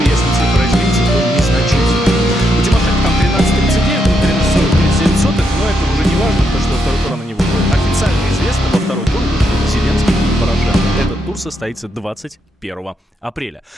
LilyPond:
<<
  \new Staff \with { instrumentName = "Lead electric guitar" } { \time 4/4 \key bes \major \tempo 4 = 90 r8 g''8 f''8 d''8 c''8 bes'4 r8 | r8 g''8 f''8 ees''4. r4 | r1 | r1 |
r1 | }
  \new Staff \with { instrumentName = "Distorted electric guitar" } { \clef bass \time 4/4 \key bes \major <bes, f bes>2~ <bes, f bes>8 <bes, f bes>8 <bes, f bes>4 | <c, g, c>2~ <c, g, c>8 <c, g, c>8 <c, g, c>4 | <c, g, c>4. <ees, bes, ees>4 r8 <c, g, c>8 <f, c f>8 | <fis, des fis>8 <c, g, c>8 r8 <des, aes, des>8 <des, aes, des>4 <ees, bes, ees>4 |
<c, g, c>8 r2. r8 | }
  \new Staff \with { instrumentName = "Fingered electric bass" } { \clef bass \time 4/4 \key bes \major bes,,4 bes,,4 bes,,8 bes,,8 bes,,8 bes,,8 | c,,4 c,,4 c,,8 c,,8 c,,8 c,,8 | c,,4. ees,,4 r8 c,,8 f,,8 | fis,,8 c,,8 r8 des,,8 des,,4 ees,,4 |
c,,8 r2. r8 | }
  \new DrumStaff \with { instrumentName = "Drums" } \drummode { \time 4/4 <cymc bd>8 cymc16 bd16 <cymc sn>8 cymc8 <cymc bd>8 <cymc bd>16 sn16 <cymc sn>8 cymc8 | <cymc bd>8 cymc16 bd16 <cymc sn>8 cymc8 <bd sn>16 sn8 sn16 toml8 sn16 tomfh16 | <cymc bd>4 <hho sn>8 bd8 hho4 <hho sn>8 bd8 | <hho bd>4 <hho sn>8 bd8 <hho bd>4 <hho sn>4 |
<sn tomfh>4 r4 r4 r4 | }
>>